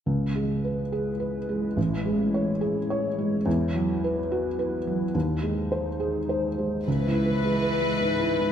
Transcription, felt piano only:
X:1
M:3/4
L:1/8
Q:1/4=105
K:C#m
V:1 name="Felt piano" clef=bass
C,, G, B G B G, | A,,, G, c G c G, | E,, F, B F B F, | D,, G, ^B G B G, |
(3C,, E B (3G, B G, (3G,, E G,, |]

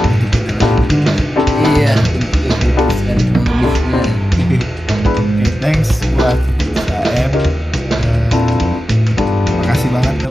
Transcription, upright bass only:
X:1
M:4/4
L:1/8
Q:"Swing" 1/4=210
K:C
V:1 name="Upright bass" clef=bass
G,,2 A,, z B,,2 D,2 | C,2 (3B,, A,, G,, A,,2 E,, z | D,,2 C,,2 G,,,2 B,,,2 | C,,2 D,,2 G,,2 F,,2 |
E,,2 ^G,,2 G,,2 E,, z | A,,,2 B,,,2 C,,2 D,,2 | E,,2 _D,,2 _E,,2 C,,2 | D,,2 E,,2 F,, z A,,2 |
G,,2 F,,2 E,, z D,,2 |]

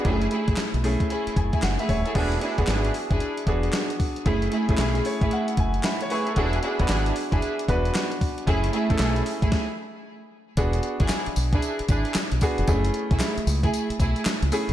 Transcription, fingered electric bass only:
X:1
M:4/4
L:1/16
Q:"Swing 16ths" 1/4=114
K:Emix
V:1 name="Fingered electric bass" clef=bass
F,,,2 z A,,, z B,,,2 z3 F,,, z F,,, z ^D,,, z | E,,,2 z F,,, G,,,2 z F,,, z2 E,,,2 z4 | F,,,2 z A,,, B,,,2 z A,,, z2 F,,,2 z4 | E,,,2 z F,,, G,,,2 z F,,, z2 E,,,2 z4 |
F,,,2 z A,,, B,,,2 z A,,, z8 | E,,,2 z G,,, z2 B,,,2 z2 G,,, z2 B,,, z ^E,,, | F,,,2 z B,,, z2 C,,2 z2 B,,, z2 C,, z ^D,,, |]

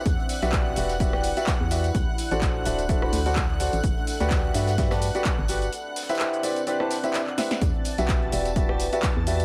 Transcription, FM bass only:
X:1
M:4/4
L:1/16
Q:"Swing 16ths" 1/4=127
K:Em
V:1 name="FM bass" clef=bass
E,, z2 B,,,3 E,,,4- E,,, z2 E,,3 | D,, z2 A,,,3 D,,,4 D,,4- D,, A,,, | G,,, z2 D,,3 G,,4- G,, z2 G,,,3 | z16 |
E,, z2 B,,,3 E,,,4- E,,, z2 E,,3 |]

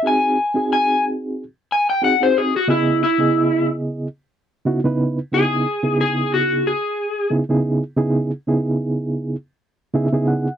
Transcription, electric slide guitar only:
X:1
M:4/4
L:1/16
Q:"Swing 16ths" 1/4=91
K:C#m
V:1 name="Electric slide guitar"
g4 g2 z4 g =g f ^B ^G F | E2 E4 z8 z2 | G4 G2 F2 G4 z4 | z16 |]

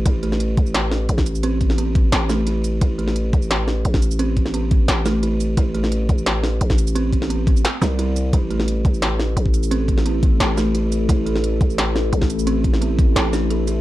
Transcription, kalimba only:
X:1
M:4/4
L:1/8
Q:1/4=174
K:Am
V:1 name="Kalimba"
E A,4 z3 | C2 B,3 A, E z | E A,4 z3 | C2 B,3 A, E z |
E A,4 z3 | C2 B,3 G, E z | E A,4 z3 | C2 B,2 A A, E z |
E A,4 z3 | C2 B,2 A D A E |]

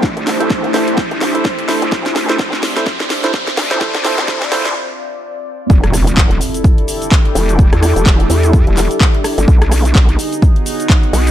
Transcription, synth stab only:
X:1
M:4/4
L:1/16
Q:"Swing 16ths" 1/4=127
K:Ephr
V:1 name="Synth stab"
z3 [EAc] z2 [EAc] z4 [EAc] z2 [EAc] z | z3 [EAc] z3 [EAc] z3 [EAc] z3 [EAc] | [EAc] z [EAc] z [EAc] z [EAc] z8 z | z16 |
z16 | z16 |]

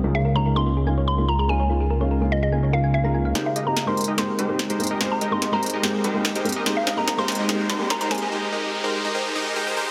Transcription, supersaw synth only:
X:1
M:4/4
L:1/16
Q:1/4=145
K:Ab
V:1 name="Supersaw synth"
z16 | z16 | [A,EGBc]2 [A,EGBe]3 [A,EGBc]2 [A,EGBe] [A,EGBc]2 [A,EGBc]3 [A,EGBc]2 [A,EGBe] | [A,EGBc]2 [A,EGBe]3 [A,EGBc]2 [A,EGBe] [A,EGBc]2 [A,EGBc]3 [A,EGBc]2 [A,EGBe] |
[A,EGBc]2 [A,EGBe]3 [A,EGBc]2 [A,EGBe] [A,EGBc]2 [A,EGBc]3 [A,EGBc]2 [A,EGBe] | [A,EGBc]2 [A,EGBe]3 [A,EGBc]2 [A,EGBe] [A,EGBc]2 [A,EGBe]2 [A,EGBc] [A,EGBc] [A,EGBc]2 |]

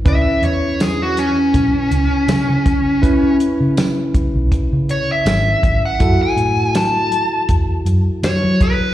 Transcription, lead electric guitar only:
X:1
M:4/4
L:1/16
Q:"Swing 16ths" 1/4=81
K:C#m
V:1 name="Lead electric guitar"
e2 c2 G F C8- C2- | C2 z8 c e4 f- | f g3 a4 z4 c2 B2 |]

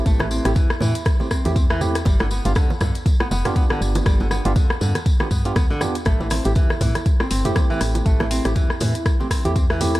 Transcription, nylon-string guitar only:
X:1
M:4/4
L:1/16
Q:"Swing 16ths" 1/4=120
K:Am
V:1 name="Nylon-string guitar"
A, E, C G E, z E, z2 C C G C E, z2 | G, D, B, F D, z D, z2 B, B, F B, D, z2 | G, D, B, F D, z D, z2 B, B, F B, D, z2 | A, E, C G E, z E, z2 C C G C E, z2 |
A, E, C G E, z E, z2 C C G C E, z2 |]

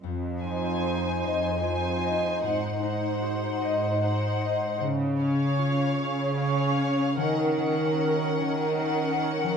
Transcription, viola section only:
X:1
M:6/8
L:1/8
Q:3/8=50
K:Fphr
V:1 name="Viola section"
z [Ec]3 [Ec]2 | [Ec] [Ec]3 [Ec]2 | z [Dd]3 [Dd]2 | [DB] [DB]3 [DB]2 |]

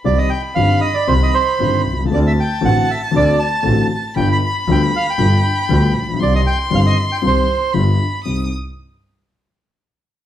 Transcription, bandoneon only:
X:1
M:4/4
L:1/16
Q:1/4=117
K:Cm
V:1 name="Bandoneon"
d e g2 f2 e d c e c4 z2 | d =e g2 ^f2 e2 d2 =a4 z2 | g =b b2 g2 f g6- g z2 | d e g2 f e2 g c4 z4 |
z16 |]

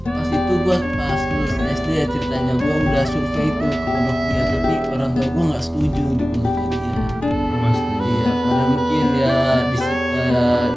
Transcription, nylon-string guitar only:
X:1
M:7/4
L:1/8
Q:1/4=117
K:Edor
V:1 name="Nylon-string guitar"
B, G2 D G2 B,2 z G D G2 A, | B, G2 D G2 B,2 z G D G2 A, | D2 G2 B, G2 B, E B, G2 B,2 |]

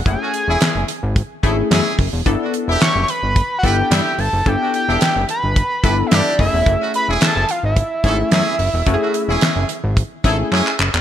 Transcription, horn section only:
X:1
M:4/4
L:1/16
Q:1/4=109
K:F#dor
V:1 name="Horn section"
z [A,CF] z [CEG]3 z4 [CEA] z [CEG]2 z2 | z [B,=DF] z [DE=G]3 z4 [EGB] z [DEG]2 z2 | z [B,=DF] z [DE=G]3 z4 [EGB] z [DEG]2 z2 | z [A,CF] z [CEG]3 z4 [CEA] z [CEG]2 z2 |
z [A,CF] z [CEG]3 z4 [CEA] z [CEG]2 z2 |]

